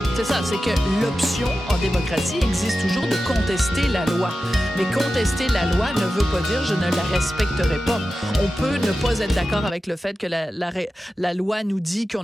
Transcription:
Already playing: B1 C#3 G#3 B3 F4 D#6
0.04 B4, kick, crash
0.17 B4
0.28 F2 C#5 C#6, snare, crash
0.40 D#5
0.52 B4 B5, crash
0.66 F2, snare
0.75 C#2 C#3 G#3 B3 F4 D#5, kick, crash
0.99 C#3 C#5, crash
1.11 F2 B4
1.23 snare, crash
1.35 B1 D#5, snare
1.45 G#3 B3 F4 B4, kick, crash
1.50 C#3
1.70 A#4, kick, crash
1.81 B1 G#4
1.93 B4, kick, crash
2.05 B4
2.17 F2 C#5, snare, crash
2.30 D#5
2.40 F#2 F#3 A#3 C#4 F#4 C#5, kick, crash
2.54 snare
2.65 D#5, crash
2.69 A#6
2.88 F#3 C#5, crash
3.01 A#2 A#4
3.11 F#3 A#3 C#4 F#6, snare, crash
3.15 F#4
3.24 F2 C#5, snare
3.35 A#4, kick, crash
3.59 G#4 F6, kick, crash
3.71 F2 F#4
3.82 A#4, kick, crash
3.95 A#4
4.07 A#2 C#5 D#6, snare, crash
4.18 C#5
4.29 F#3 A#3 C#4 A#4 C#6, crash
4.33 F#4
4.43 A#2, snare
4.53 F#2 D#5 A#6, kick, crash
4.77 F#3 C#5, crash
4.90 A#2 A#4
5.00 F#3 A#3 F#6, snare, crash
5.04 C#4 F#4
5.13 F2 C#5, snare
5.25 A#4, kick, crash
5.48 G#4 F6, kick, crash
5.61 F2 F#4
5.72 A#4, kick, crash
5.84 A#4
5.94 A#2 B4 D#6, snare, crash
6.08 C#5
6.20 D#2 D#3 A#3 D#4 F#4 A#4 C#6, kick, crash
6.33 snare
6.44 D#5 F#6, crash
6.68 D#3 C#5, crash
6.80 F#2 B4
6.91 D#3 A#3 D#4 D#6, snare, crash
6.95 F#4
7.03 C#2 D#5, snare
7.15 B4 F6, kick, crash
7.39 A#4 F#6, kick, crash
7.51 C#2 G#4
7.64 A#4, kick, crash
7.76 A#4
7.86 F#2 C#5, snare, crash
7.98 D#5
8.10 D#3 A#3 D#4 C#5, crash
8.14 F#4
8.22 G#2
8.34 D#2 D#5, kick, crash
8.57 D#3 C#5, crash
8.70 F#2 B4
8.80 D#3 A#3 D#4 F#4, snare, crash
8.93 C#2 D#5, snare
9.05 B4, kick, crash
9.28 A#4, kick, snare
9.41 C#2 G#4
9.53 A#4, high tom
9.65 A#4

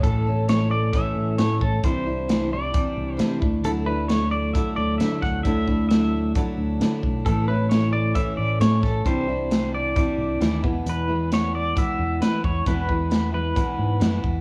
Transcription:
0.03 A1 A2 E3 A3 C#4 A4, kick, closed hi-hat
0.27 A3 C#4 A4
0.49 E3 A3 C#4 A4 C#5, snare, closed hi-hat
0.71 D5
0.93 A2 E3 A3 C#4 A4 E5, kick, closed hi-hat
1.16 A1
1.38 A2 E3 A3 C#4 A4 C#5, snare, closed hi-hat
1.61 A1 A3 C#4 A4, kick
1.84 C2 C3 E3 G3 D4 E4 C5, kick, closed hi-hat
2.06 G3 D4 E4
2.28 E3 G3 D4 E4, snare, closed hi-hat
2.51 G3 D4 E4 D5
2.73 C3 E3 G3 D4 E4, kick, closed hi-hat
2.97 C2
3.14 E3 C5
3.18 C3 G3 D4 E4, snare, closed hi-hat
3.41 D2 A3 D4 E4, kick
3.64 D2 D3 F#3 A3 D4 E4 A4, closed hi-hat
3.86 A3 D4 E4 B4
4.09 F#3 A3 D4 E4 C#5, snare, closed hi-hat
4.31 D5
4.53 D3 F#3 A3 D4 E4 E5, kick, closed hi-hat
4.76 D2 D5
4.98 D3 F#3 A3 D4 E4 E5, snare, closed hi-hat
5.22 D2 F#5, kick, snare
5.43 D2 D3 F#3 A3 D4 E4 E5, kick, closed hi-hat
5.67 A3 D4 E4, kick
5.89 F#3 A3 D4 E5, snare, closed hi-hat
5.93 E4
6.35 D3 F#3 A3 D4 E4, kick, closed hi-hat
6.58 D2
6.80 D3 F#3 A3 D4 E4, snare, closed hi-hat
7.03 B1, kick
7.25 A1 A2 E3 A3 C#4 E4 A4, kick, closed hi-hat
7.48 A3 C#4 E4 B4
7.69 E3 A3 C#4 E4 C#5, snare, closed hi-hat
7.93 D5
8.15 A2 E3 A3 C#4 E4 E5, kick, closed hi-hat
8.37 A1 D5
8.60 A2 E3 A3 C#4 E4 C#5, snare, closed hi-hat
8.83 A1 A4, kick, snare
9.05 C2 C3 E3 G3 D4 E4 C5, kick, closed hi-hat
9.28 G3 D4 E4
9.50 E3 G3 D4 E4, snare, closed hi-hat
9.75 D5
9.95 C3 E3 G3 D4 E4, kick, closed hi-hat
10.18 C2
10.40 D#2 E3 G3 D4 E4, snare, closed hi-hat
10.62 E2 B2 E3 G#3 B3 E4, kick
10.86 E2 B4, closed hi-hat
11.07 E3 G#3 B3 E4
11.31 E3 G#3 B3 E4 C#5, snare, closed hi-hat
11.55 D5
11.75 E2 B2 E3 G#3 B3 E4 E5, kick, closed hi-hat
11.99 E2
12.21 E3 G#3 B3 E4 B4, snare, closed hi-hat
12.44 E2 C#5, kick
12.66 E2 B2 E3 G#3 B3 E4 B4, kick, closed hi-hat
12.88 E3 G#3 B3 E4, kick
13.10 E3 G#3 B3 E4, snare, closed hi-hat
13.32 E3 G#3 B3 E4 B4
13.55 E2 B2 E3 G#3 B3 E4, kick, closed hi-hat
13.79 G#2
14.00 F#2 E3 G#3 B3 E4, snare, closed hi-hat
14.24 E2, kick

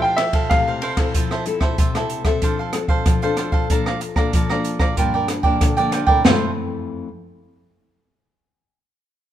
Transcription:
Already playing: F3 A3 E4 G4
0.02 A4 C5 F5 G5
0.17 E5, muted cavaquinho stroke, cross-stick, ride
0.33 A4 C5 F5, kick, ride
0.50 C3 A3 E4 G4 F5, kick, cross-stick, ride
0.68 A4 C5 F5
0.82 E4 A4 C5 F5, ride
0.97 C4 E4 A4 C5 F5, kick, cross-stick, ride
1.14 F3 F4 A4 C5 E5, kick, closed hi-hat
1.31 A4 C5 E5, cross-stick
1.46 C4 E4 A4, muted cavaquinho stroke, closed hi-hat
1.60 A4 C5 E5, kick, cross-stick
1.78 C3 F4 A4 C5 E5, kick, closed hi-hat
1.95 C4 E4 A4 C5 E5, cross-stick, closed hi-hat
2.10 closed hi-hat
2.25 C4 D4 A4 C5 E5, kick, cross-stick, closed hi-hat
2.42 F3 D4 A4 C5 F5, kick, closed hi-hat
2.59 A4 C5 F5
2.73 C4 D4 A4, muted cavaquinho stroke, cross-stick, closed hi-hat
2.88 A4 C5 F5, kick
3.06 F3, kick, cross-stick, closed hi-hat
3.22 C4 D4 A4 C5 F5, closed hi-hat
3.37 D4 A4 C5 F5, cross-stick, closed hi-hat
3.52 A4 C5 F5, kick
3.70 F3 A#3 D4 A4 D5 F5 A#5, kick, closed hi-hat
3.86 D5 F5 A#5, cross-stick
4.01 muted cavaquinho stroke, closed hi-hat
4.16 A#3 D4 A4 D5 F5 A#5, kick, cross-stick
4.33 F3 A4 D5 F5 A#5, kick, closed hi-hat
4.50 A#3 D4 D5 F5 A#5, cross-stick
4.65 closed hi-hat
4.80 D5 F5 A#5, kick, cross-stick
4.97 G2 F3 A#3 D4 F4 A#4 D5 G5, kick, closed hi-hat
5.14 A#4 D5 G5
5.28 muted cavaquinho stroke, cross-stick, closed hi-hat
5.43 F3 A#3 D4 A#4 D5 G5, kick
5.61 D3, kick, cross-stick, closed hi-hat
5.77 F3 A#3 D4 A#4 D5 G5, closed hi-hat
5.92 F4 A#4 D5 G5, cross-stick, closed hi-hat
6.07 E3 A3 C4 A#4 D5 G5, kick
6.24 F2 E3 A3 C4 F4 A4 C5 E5, snare, floor tom

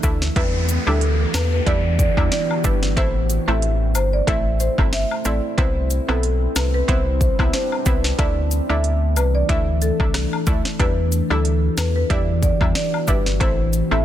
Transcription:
Already playing: E3 A3 D4
0.03 D2 A3 D4 E4, kick, closed hi-hat, cabasa
0.22 snare
0.36 E2 E3 G3 B3 D4 E4 F#4 G4 B4, kick, closed hi-hat, downlifter, high woodblock
0.69 closed hi-hat, cabasa
0.87 D2 G3 D4 E4 A4, high woodblock
1.01 closed hi-hat
1.34 E2 B4, snare, closed hi-hat, cabasa, high woodblock
1.52 B4
1.66 E2 G3 D4 E4 D5, kick, closed hi-hat
1.99 D5, kick, closed hi-hat, cabasa
2.17 E2 G3 D4 E4, kick, high woodblock
2.32 D5, snare, closed hi-hat
2.51 high woodblock
2.64 G1 G3 D4 E4 B4, kick, closed hi-hat, cabasa
2.83 snare
2.97 A1 A3 C4 E4 C5, kick, closed hi-hat, high woodblock
3.30 closed hi-hat, cabasa
3.48 A1 A3 C4 E4 E5, high woodblock
3.62 closed hi-hat
3.95 G1 C5, closed hi-hat, cabasa, high woodblock
4.13 D5
4.27 A1 A3 C4 E4 E5, kick, closed hi-hat
4.60 C5, closed hi-hat, cabasa
4.78 G1 A3 C4 E4, kick, high woodblock
4.93 E5, snare, closed hi-hat
5.11 high woodblock
5.25 A1 A3 C4 E4 D5, closed hi-hat, cabasa
5.58 C2 G3 B3 C4 D4 E4 C5, kick, closed hi-hat, high woodblock
5.90 closed hi-hat, cabasa
6.08 B1 B3 C4 E4 A4, high woodblock
6.23 closed hi-hat
6.56 C2 B4, snare, closed hi-hat, cabasa, high woodblock
6.74 B4
6.88 C2 B3 C4 E4 C5, kick, closed hi-hat
7.21 C5, kick, closed hi-hat, cabasa
7.39 C2 B3 C4 E4, kick, high woodblock
7.53 C5, snare, closed hi-hat
7.72 high woodblock
7.86 C2 B3 C4 E4 B4, kick, closed hi-hat, cabasa
8.04 snare
8.18 D2 E3 A3 D4 E4 D5, kick, closed hi-hat, high woodblock
8.51 closed hi-hat, cabasa
8.69 D2 A3 D4 E4 E5, high woodblock
8.84 closed hi-hat
9.16 C2 B4, closed hi-hat, cabasa, high woodblock
9.35 D5
9.49 D2 A3 D4 E4 E5, kick, closed hi-hat
9.82 A4, closed hi-hat, cabasa
10.00 C2 A3 D4 E4, kick, high woodblock
10.14 cross-stick, snare, closed hi-hat
10.33 high woodblock
10.47 D2 A3 D4 E4, kick, closed hi-hat, cabasa
10.65 snare
10.79 E2 E3 G3 B3 D4 E4 F#4 G4 B4, kick, closed hi-hat, high woodblock
11.12 closed hi-hat, cabasa
11.30 D2 G3 D4 E4 A4, high woodblock
11.45 closed hi-hat
11.77 E2 B4, snare, closed hi-hat, cabasa, high woodblock
11.96 B4
12.10 E2 G3 D4 E4 D5, kick, closed hi-hat
12.43 D5, kick, closed hi-hat, cabasa
12.61 E2 G3 D4 E4, kick, high woodblock
12.75 D5, snare, closed hi-hat
12.94 high woodblock
13.07 G1 G3 D4 E4 B4, kick, closed hi-hat, cabasa
13.26 snare
13.40 A1 A3 C4 E4 C5, kick, closed hi-hat, high woodblock
13.73 closed hi-hat, cabasa
13.91 A1 A3 C4 E4 E5, high woodblock

